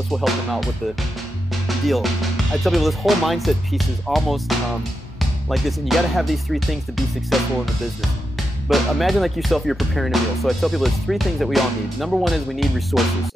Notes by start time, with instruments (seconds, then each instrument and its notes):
Already playing: fingered electric bass F#1
0.10 closed hi-hat
0.27 snare, clap, closed hi-hat
0.63 kick, closed hi-hat
0.98 kick, snare
1.16 snare
1.33 fingered electric bass F#1
1.51 snare
1.69 snare
2.04 fingered electric bass F1, snare
2.22 snare
2.39 fingered electric bass F#1, kick, crash
2.74 kick, closed hi-hat
2.92 fingered electric bass G#1
3.09 snare, clap, closed hi-hat
3.45 fingered electric bass F#1, kick, closed hi-hat
3.80 kick, closed hi-hat
4.16 fingered electric bass A#1, kick, closed hi-hat
4.51 snare, clap, closed hi-hat
4.86 fingered electric bass C2, closed hi-hat
5.21 fingered electric bass C#2, kick, closed hi-hat
5.56 kick, snare, closed hi-hat
5.74 fingered electric bass C#2
5.92 snare, clap, closed hi-hat
6.27 closed hi-hat
6.62 kick, closed hi-hat
6.98 fingered electric bass A#1, kick, closed hi-hat
7.33 snare, clap, closed hi-hat
7.68 fingered electric bass G#1, kick, open hi-hat
8.03 fingered electric bass B1, kick, closed hi-hat
8.38 kick, snare, closed hi-hat
8.56 fingered electric bass C#2
8.73 snare, clap, closed hi-hat
9.09 fingered electric bass B1, kick, closed hi-hat
9.44 kick, closed hi-hat
9.80 fingered electric bass D#2, kick, closed hi-hat
10.15 snare, clap, closed hi-hat
10.49 fingered electric bass F#1, open hi-hat
10.85 fingered electric bass G#1, kick, closed hi-hat
11.20 kick, snare, closed hi-hat
11.38 fingered electric bass G#1
11.56 snare, clap, closed hi-hat
11.91 closed hi-hat
12.27 kick, closed hi-hat
12.62 fingered electric bass F1, kick, closed hi-hat
12.98 snare, clap, closed hi-hat